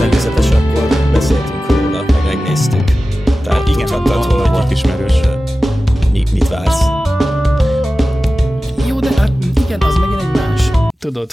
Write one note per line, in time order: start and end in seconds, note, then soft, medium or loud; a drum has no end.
0.00 0.33 A2 medium
0.00 1.27 E3 medium
0.00 1.27 A3 medium
0.00 1.27 C4 medium
0.00 0.48 E4 medium
0.00 0.48 G4 medium
0.00 1.27 G4 medium
0.06 0.12 C5 medium
0.12 0.33 B1 medium
0.12 0.37 B4 medium
0.12 kick medium
0.12 snare loud
0.12 clap loud
0.12 closed hi-hat medium
0.12 tambourine medium
0.37 0.50 C2 loud
0.37 0.45 A3 medium
0.37 0.45 E4 medium
0.37 0.45 G4 medium
0.37 0.51 A4 medium
0.37 0.45 C5 medium
0.37 kick medium
0.37 snare soft
0.37 closed hi-hat medium
0.37 tambourine medium
0.52 0.85 D2 loud
0.52 1.27 C4 medium
0.52 1.27 E4 medium
0.52 1.27 A4 medium
0.52 kick loud
0.52 closed hi-hat medium
0.52 tambourine medium
0.76 0.84 A3 medium
0.76 0.84 E4 medium
0.76 0.84 G4 medium
0.76 0.84 D5 medium
0.76 closed hi-hat medium
0.76 tambourine medium
0.91 1.25 C#2 medium
0.91 snare loud
0.91 clap medium
0.91 closed hi-hat medium
0.91 tambourine medium
1.15 1.23 A3 medium
1.15 1.23 E4 medium
1.15 1.24 G4 medium
1.15 1.24 C5 loud
1.15 kick medium
1.15 closed hi-hat medium
1.15 tambourine soft
1.23 snare soft
1.30 1.47 D2 loud
1.30 2.07 D3 medium
1.30 2.08 G3 medium
1.30 2.07 B3 medium
1.30 2.06 B3 medium
1.30 2.06 D4 medium
1.30 2.07 G4 medium
1.30 2.10 G4 medium
1.30 kick loud
1.30 snare loud
1.30 crash medium
1.69 1.87 D2 loud
1.69 1.86 B3 medium
1.69 1.86 D4 loud
1.69 1.86 G4 loud
1.69 1.87 D5 medium
1.69 kick loud
1.69 snare loud
2.08 2.26 D2 loud
2.08 2.86 D3 medium
2.08 2.86 F#3 medium
2.08 2.85 A3 medium
2.08 2.86 C4 medium
2.08 2.84 C4 medium
2.08 2.86 E4 medium
2.08 2.73 F#4 medium
2.08 kick loud
2.08 snare loud
2.08 crash medium
2.33 high tom medium
2.48 mid tom medium
2.60 mid tom medium
2.73 floor tom loud
2.80 floor tom medium
2.87 3.21 G1 loud
2.87 kick loud
2.87 crash medium
3.12 closed hi-hat medium
3.27 3.61 D2 medium
3.27 kick medium
3.27 snare loud
3.27 closed hi-hat medium
3.51 3.93 G4 medium
3.51 kick medium
3.51 snare soft
3.51 closed hi-hat medium
3.67 3.88 G1 medium
3.67 kick loud
3.67 closed hi-hat medium
3.90 4.04 F1 medium
3.90 4.46 F4 loud
3.90 closed hi-hat medium
4.06 4.40 B1 medium
4.06 snare loud
4.06 closed hi-hat medium
4.30 kick medium
4.30 closed hi-hat medium
4.38 snare soft
4.45 4.79 C2 loud
4.45 4.63 E4 loud
4.45 kick loud
4.45 closed hi-hat medium
4.62 4.71 B3 medium
4.69 5.88 C4 medium
4.69 closed hi-hat medium
4.84 5.05 B1 medium
4.84 kick medium
4.84 snare loud
4.84 closed hi-hat medium
5.09 5.22 D2 medium
5.09 kick loud
5.09 closed hi-hat medium
5.23 5.57 C2 medium
5.23 kick loud
5.23 closed hi-hat medium
5.47 closed hi-hat medium
5.63 5.97 G#1 medium
5.63 snare loud
5.63 closed hi-hat medium
5.87 kick medium
5.87 closed hi-hat medium
5.95 snare soft
6.02 6.36 A1 loud
6.02 kick loud
6.02 closed hi-hat medium
6.26 closed hi-hat medium
6.41 6.75 E2 medium
6.41 kick medium
6.41 snare loud
6.41 closed hi-hat medium
6.66 7.07 E4 loud
6.66 kick medium
6.66 snare soft
6.66 closed hi-hat medium
6.81 7.02 D2 medium
6.81 kick medium
6.81 closed hi-hat medium
7.05 7.18 F#2 medium
7.05 7.61 D4 loud
7.05 closed hi-hat medium
7.20 7.54 C#2 medium
7.20 snare loud
7.20 closed hi-hat medium
7.45 kick medium
7.45 closed hi-hat medium
7.59 7.93 D2 loud
7.59 7.86 C4 medium
7.59 kick medium
7.59 closed hi-hat medium
7.84 9.02 A3 medium
7.84 closed hi-hat medium
7.99 8.20 C2 medium
7.99 kick medium
7.99 snare loud
7.99 closed hi-hat medium
8.24 8.36 D2 medium
8.24 kick medium
8.24 closed hi-hat medium
8.39 8.60 C2 medium
8.39 kick medium
8.39 closed hi-hat medium
8.62 8.75 B1 medium
8.62 closed hi-hat medium
8.78 9.11 B1 medium
8.78 snare medium
9.03 snare medium
9.11 snare medium
9.18 9.51 C2 loud
9.18 kick loud
9.18 closed hi-hat medium
9.42 closed hi-hat medium
9.57 9.77 E2 medium
9.57 kick medium
9.57 snare medium
9.57 closed hi-hat medium
9.81 9.94 G1 medium
9.81 10.22 G4 loud
9.81 kick medium
9.81 closed hi-hat medium
9.96 10.17 A1 medium
9.96 kick loud
9.96 closed hi-hat medium
10.20 10.36 C2 medium
10.20 10.76 F#4 loud
10.20 closed hi-hat medium
10.35 10.68 G#1 medium
10.35 snare loud
10.35 closed hi-hat medium
10.59 kick medium
10.59 closed hi-hat medium
10.67 snare soft
10.74 10.90 A1 loud
10.74 10.90 E4 loud
10.74 kick loud
10.74 closed hi-hat medium